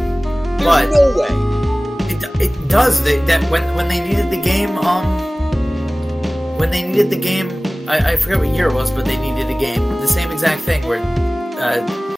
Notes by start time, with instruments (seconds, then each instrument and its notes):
Already playing: upright bass F1, tine electric piano G#3 C4 D#4 F4 G4, tenor saxophone F4
0.23 tenor saxophone D#4, ride
0.45 tenor saxophone F4, ride
0.59 tenor saxophone G4, snare, hi-hat pedal, ride
0.80 snare
0.95 kick, ride
1.16 tenor saxophone G#4
1.28 upright bass G#1, tine electric piano A#3 C4 D#4 F4 G#4, ride
1.51 snare
1.63 upright bass A#1, kick, snare, ride
1.85 ride
1.99 upright bass G#1, snare, hi-hat pedal, ride
2.35 upright bass B1, kick, ride
2.54 upright bass C2, ride
2.70 upright bass C#2, tine electric piano C#4 D#4 E4 G#4 C5, tenor saxophone C#4, kick, crash, ride
2.77 tine electric piano F4
2.92 snare
3.05 ride
3.26 ride
3.41 tenor saxophone F4, snare, hi-hat pedal, ride
3.77 ride
4.11 tine electric piano C4 C#4 D#4 F4 G#4, tenor saxophone F4, kick, ride
4.46 tenor saxophone D#4, kick, snare, ride
4.68 ride
4.82 snare, hi-hat pedal, ride
5.03 kick
5.19 ride
5.39 upright bass D2
5.51 upright bass D#2, tine electric piano C#3 A#3 F4 G#4 C5, tenor saxophone C#4, kick, ride
5.75 snare
5.88 tenor saxophone C4, ride
6.09 ride
6.23 snare, hi-hat pedal, ride
6.59 kick, ride
6.93 tine electric piano C#3 A#3 C4 F4 A#4, ride
7.28 snare, ride
7.50 ride
7.65 snare, hi-hat pedal, ride
7.99 upright bass G1, kick, ride
8.33 upright bass G#1, tine electric piano A#3 C4 D#4 F4 G4, tenor saxophone C4, kick, ride
8.56 snare
8.70 ride
8.91 ride
9.05 tenor saxophone D#4, snare, hi-hat pedal, ride
9.41 ride
9.63 tenor saxophone F4
9.75 tine electric piano A#3 C4 D#4 F4 G#4, tenor saxophone G#4, kick, ride
10.10 kick, snare, ride
10.31 ride
10.46 snare, hi-hat pedal, ride
10.67 kick
10.83 tenor saxophone F4, ride
11.03 upright bass E1
11.16 tine electric piano G#3 C4 D#4 F4 G4, kick, ride
11.52 tenor saxophone D#4, ride
11.73 tenor saxophone F4, ride
11.87 tenor saxophone G4, snare, hi-hat pedal, ride
12.09 snare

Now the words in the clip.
There's But- no way. It it does. They, that when when they needed the game, um, when they needed the game, I, I forget what year it was, but they needed a game. The same exact thing where, uh,